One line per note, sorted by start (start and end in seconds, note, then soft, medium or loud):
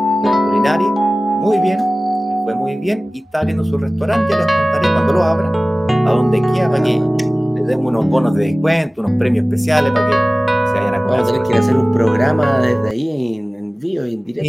0.00 0.22 G#3 medium
0.00 0.23 C#4 soft
0.00 0.24 F#4 soft
0.00 0.24 B4 soft
0.00 0.25 E5 medium
0.00 0.27 A5 medium
0.23 3.02 G#3 medium
0.23 3.02 C#4 medium
0.23 3.03 F#4 medium
0.23 3.03 B4 medium
0.23 0.32 D#5 medium
0.23 0.91 B5 loud
0.33 3.06 E5 medium
0.96 1.46 G#5 medium
1.51 2.68 F#5 medium
3.42 4.43 F#2 soft
3.42 4.43 E3 soft
3.42 4.44 A3 medium
4.13 4.32 C#5 medium
4.32 4.48 D#5 medium
4.49 4.64 C#5 loud
4.83 5.14 F#2 soft
4.83 5.15 E3 soft
4.83 5.15 A3 soft
4.83 5.56 B4 medium
5.54 5.90 A4 medium
5.88 6.36 B2 medium
5.88 6.36 D#3 soft
5.88 6.37 A3 medium
5.88 6.08 F#4 medium
6.08 6.44 G#4 medium
6.43 6.79 F#4 medium
6.79 8.51 D#4 medium
8.01 8.48 D#3 medium
8.01 8.49 G3 medium
8.01 8.49 C#4 medium
9.06 10.08 G#2 medium
9.06 10.08 F#3 medium
9.06 10.09 B3 medium
9.77 9.96 B4 medium
9.96 10.11 D#5 loud
10.12 10.45 C#5 loud
10.48 11.14 B4 loud
11.18 11.54 A4 medium
11.53 12.01 G#2 medium
11.53 12.01 F#3 medium
11.53 12.01 B3 medium
11.53 11.71 G#4 medium
11.72 12.08 A4 medium
12.07 12.44 B4 medium
12.43 12.91 C#5 medium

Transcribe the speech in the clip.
en el culinario, muy bien, fue muy bien y está abriendo su restaurante, ya les contaré cuando lo abra, a dónde queda, para que ah. le demos unos bonos de descuento, unos premios especiales, para que se vayan a comer. Vamos a tener que hacer un programa desde ahí en, en vivo y en directo.